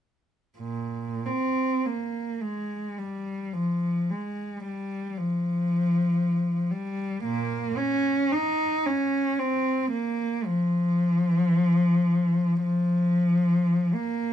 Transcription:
0.59 A#2
1.26 C4
1.86 A#3
2.42 G#3
2.99 G3
3.53 F3
4.10 G#3
4.64 G3
5.17 F3
6.71 G3
7.24 A#2 A#3
7.77 C#4
8.32 D#4
8.86 C#4
9.38 C4
9.91 A#3
10.46 F3
12.63 F3
13.94 A#3

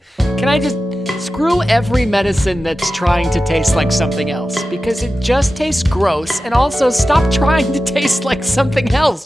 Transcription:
0.18 B1 F#3 B3 E4, kick, closed hi-hat
0.22 A4 C#5
0.64 closed hi-hat
1.06 cross-stick, closed hi-hat
1.36 muted upright bass stroke
1.50 A1, closed hi-hat
1.94 muted upright bass stroke, kick, closed hi-hat
2.23 F#1
2.37 kick, closed hi-hat
2.79 B5, cross-stick, closed hi-hat
3.07 B1 C#5 A5, kick
3.24 G1 A4 F#5, closed hi-hat
3.51 E5
3.67 A1 F#3 B3 E4, kick, closed hi-hat
3.71 A4 D5
4.12 closed hi-hat
4.54 cross-stick, closed hi-hat
4.83 muted upright bass stroke
4.98 B1, closed hi-hat
5.42 muted upright bass stroke, kick, closed hi-hat
5.70 E2
5.85 kick, closed hi-hat
6.27 cross-stick, closed hi-hat
6.55 F#4 D5, kick
6.72 A4 F#5, closed hi-hat
6.99 G4 E5, kick
7.14 B1 F#3 B3 E4, kick, closed hi-hat
7.18 A4 C#5
7.59 closed hi-hat
8.02 cross-stick, closed hi-hat
8.31 muted upright bass stroke
8.46 A1, closed hi-hat
8.90 muted upright bass stroke, kick, closed hi-hat

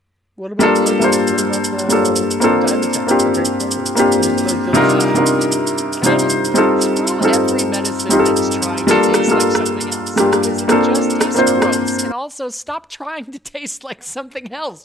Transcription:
0.59 G3 A#3 D4 F4, shaker
0.63 A4
0.76 shaker
0.86 shaker
1.00 G3 A#3 D4 F4, shaker
1.04 C5
1.12 shaker
1.27 shaker
1.38 shaker
1.53 shaker
1.64 shaker
1.79 shaker
1.88 G3 A#3 D4 F4, shaker
1.92 A4
2.05 shaker
2.16 shaker
2.31 shaker
2.40 A#3 C4 D4 F4, shaker
2.44 A4
2.68 shaker
2.83 shaker
2.93 shaker
3.07 A#3 C4 D4 F4 G4, shaker
3.19 shaker
3.34 shaker
3.45 shaker
3.60 shaker
3.71 shaker
3.86 shaker
3.95 A#3 C4 D4 F4, shaker
3.99 G4
4.12 shaker
4.23 shaker
4.38 shaker
4.49 shaker
4.73 C3 G3 D4 D#4 F4, shaker
4.77 A#4
4.89 shaker
5.00 shaker
5.14 C3 G3 D4 D#4 F4 A#4, shaker
5.26 shaker
5.41 shaker
5.52 shaker
5.67 shaker
5.78 shaker
5.93 shaker
6.02 C3 G3 D4 D#4 F4 C5, shaker
6.19 shaker
6.30 shaker
6.45 shaker
6.54 G3 C4 D#4 F4 A4, shaker
6.81 shaker
6.96 shaker
7.07 shaker
7.21 G3 C4 D#4 F4, shaker
7.25 A4
7.33 shaker
7.48 shaker
7.59 shaker
7.74 shaker
7.85 shaker
8.00 shaker
8.09 G3 C4 D#4 F4, shaker
8.13 G4
8.19 A4
8.26 shaker
8.36 shaker
8.51 shaker
8.62 shaker
8.78 shaker
8.87 G3 A#3 D4 F4 A4, shaker
9.03 shaker
9.14 cross-stick, shaker
9.28 G3 A#3 D4 F4, shaker
9.32 A4
9.40 shaker
9.55 cross-stick, shaker
9.66 shaker
9.81 shaker
9.92 shaker
10.06 shaker
10.16 G3 A#3 D4 F4, cross-stick, shaker
10.20 G4
10.33 cross-stick, shaker
10.43 shaker
10.58 shaker
10.68 A#3 C4 D4 F4 A4, cross-stick, shaker
10.95 shaker
11.10 shaker
11.21 cross-stick, shaker
11.35 A#3 C4 D4 F4 C5, shaker
11.47 shaker
11.62 cross-stick, shaker
11.73 shaker
11.88 shaker
11.99 shaker

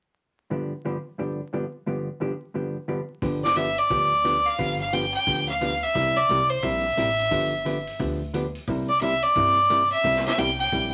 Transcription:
0.50 G2 D3 F3 B3 D4 G4
0.85 G2 D3 F3 B3 D4 G4
1.18 G2 D3 F3 B3 D4 G4
1.53 G2 D3 F3 B3 D4 G4
1.86 G2 D3 F3 B3 D4 G4
2.20 G2 D3 F3 B3 D4 G4
2.54 G2 D3 F3 B3 D4 G4
2.88 G2 D3 F3 B3 D4 G4
3.22 G1 D3 F3 B3 D4 G4, kick, open hi-hat
3.44 D5, snare
3.56 D3 F3 B3 D4 G4 E5, closed hi-hat
3.78 D5, open hi-hat
3.90 D2 D3 F3 B3 D4 G4, kick, open hi-hat
4.24 D3 F3 B3 D4 G4, closed hi-hat
4.46 F5, open hi-hat
4.59 G1 D3 F3 B3 D4 G4, kick, open hi-hat
4.81 F5
4.93 D3 F3 B3 D4 G4 G5, closed hi-hat
5.14 G5
5.27 D2 D3 F3 B3 D4 G4, kick, open hi-hat
5.49 F5
5.61 D3 F3 B3 D4 G4, closed hi-hat
5.82 E5, open hi-hat
5.95 C2 C3 G3 A#3 E4 G4, kick, open hi-hat
6.16 D5
6.29 C2 C3 G3 A#3 E4 G4, closed hi-hat
6.50 C5
6.62 A#1 C3 G3 A#3 E4 G4 E5, kick, open hi-hat
6.97 A1 C3 G3 A#3 E4 G4, closed hi-hat
7.19 open hi-hat
7.31 G1 D3 F3 B3 D4 G4, kick, open hi-hat
7.65 D3 F3 B3 D4 G4, closed hi-hat
7.87 open hi-hat
7.99 D2 D3 F3 B3 D4 G4, kick, open hi-hat
8.34 D3 F3 B3 D4 G4, closed hi-hat
8.55 open hi-hat
8.68 C2 C3 G3 A#3 E4 G4, kick, open hi-hat
8.89 D5
9.01 C3 G3 A#3 E4 G4 E5, closed hi-hat
9.22 D5, open hi-hat
9.36 G2 C3 G3 A#3 E4 G4, kick, open hi-hat
9.70 C3 G3 A#3 E4 G4, closed hi-hat
9.91 E5, open hi-hat
10.04 C2 C3 G3 A#3 E4 G4, kick, open hi-hat
10.16 snare
10.25 E5, snare
10.37 C2 C3 G3 A#3 E4 G4 G5, closed hi-hat
10.60 G5, open hi-hat
10.72 A#1 C3 G3 A#3 E4 G4, kick, open hi-hat

